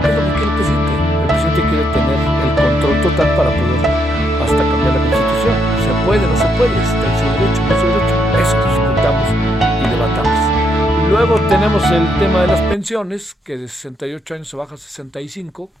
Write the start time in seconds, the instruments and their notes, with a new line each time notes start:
Already playing: clean electric guitar D4
0.01 fingered electric bass D2, overdriven electric guitar D3 A3 D4 E4, clean electric guitar D3 E4, analog synth pad A4 E5 D6 E6, felt piano D5
0.34 fingered electric bass D2, clean electric guitar A3, overdriven electric guitar D4 E4, glockenspiel D6
0.39 overdriven electric guitar A3
0.67 fingered electric bass D2, clean electric guitar E4
0.98 fingered electric bass E2, clean electric guitar D4
1.29 fingered electric bass D2, overdriven electric guitar D3 A3 D4, clean electric guitar E4, felt piano E5, glockenspiel E6
1.35 overdriven electric guitar E4
1.62 fingered electric bass D2, clean electric guitar A3
1.93 fingered electric bass D2, overdriven electric guitar D3 A3 D4, clean electric guitar D4
1.99 overdriven electric guitar E4
2.26 fingered electric bass D2, clean electric guitar E4
2.57 fingered electric bass D2, overdriven electric guitar D3 A3, clean electric guitar D3 E4, felt piano D5
2.62 overdriven electric guitar D4 E4
2.90 fingered electric bass D2, clean electric guitar A3
3.21 fingered electric bass D2, clean electric guitar E4, felt piano D5
3.53 fingered electric bass E2, clean electric guitar D4
3.84 fingered electric bass D2, overdriven electric guitar D3 A3 D4, clean electric guitar E4, felt piano E5
3.89 overdriven electric guitar E4
4.17 fingered electric bass D2, clean electric guitar A3
4.48 fingered electric bass D2, overdriven electric guitar D3 A3 D4, clean electric guitar D4, felt piano A4
4.53 overdriven electric guitar E4
4.82 fingered electric bass D2, clean electric guitar E4
5.11 fingered electric bass A1, overdriven electric guitar A2 F#3, clean electric guitar A2 E4, felt piano C#5, analog synth pad F#5 C#6
5.15 overdriven electric guitar A3 C#4 E4
5.46 fingered electric bass A1, clean electric guitar A3
5.77 fingered electric bass A1, clean electric guitar E4
6.09 fingered electric bass B1, clean electric guitar C#4
6.39 fingered electric bass A1, overdriven electric guitar F#3 A3 C#4, clean electric guitar E4, felt piano E5
6.45 overdriven electric guitar E4
6.74 fingered electric bass A1, clean electric guitar A3
7.04 fingered electric bass A1, overdriven electric guitar F#3 A3 C#4, clean electric guitar C#4
7.09 overdriven electric guitar E4
7.37 fingered electric bass A1, clean electric guitar E4
7.67 fingered electric bass A1, overdriven electric guitar A2 F#3, clean electric guitar A2 E4, felt piano C#5
7.71 overdriven electric guitar A3 C#4 E4
8.01 fingered electric bass A1, clean electric guitar A3
8.33 fingered electric bass A1, clean electric guitar E4, felt piano C#5, glockenspiel F#6
8.65 fingered electric bass B1, clean electric guitar C#4
8.96 fingered electric bass A1, overdriven electric guitar F#3 A3 C#4, clean electric guitar E4, felt piano E5
9.00 overdriven electric guitar E4
9.29 fingered electric bass A1, clean electric guitar A3
9.58 fingered electric bass A1, overdriven electric guitar F#3 A3, clean electric guitar C#4, felt piano F#5
9.63 overdriven electric guitar C#4 E4
9.93 fingered electric bass A1, clean electric guitar E4
10.23 fingered electric bass D2, overdriven electric guitar D3 A3 D4 E4, clean electric guitar D3 E4, analog synth pad E5 D6 E6, felt piano A5
10.55 fingered electric bass D2, clean electric guitar A3, overdriven electric guitar D4 E4
10.60 overdriven electric guitar A3
10.88 fingered electric bass D2, clean electric guitar E4
11.20 fingered electric bass E2, clean electric guitar D4, glockenspiel E6
11.51 fingered electric bass D2, overdriven electric guitar D3 A3, clean electric guitar E4, felt piano G#5
11.55 overdriven electric guitar D4 E4
11.83 fingered electric bass D2, clean electric guitar A3, felt piano F#5
12.15 fingered electric bass D2, overdriven electric guitar D3 A3 D4, clean electric guitar D4
12.20 overdriven electric guitar E4
12.48 fingered electric bass D2, clean electric guitar E4, felt piano E5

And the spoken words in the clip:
¿Qué es lo que quiere el presidente? El presidente quiere tener el control total para poder hasta cambiar la constitución. ¿Se puede? ¿No se puede? ¿Está en su derecho? ¿No es su derecho? Eso discutamos y debatamos. Luego tenemos el tema de las pensiones, que de 68 años se baja a 65,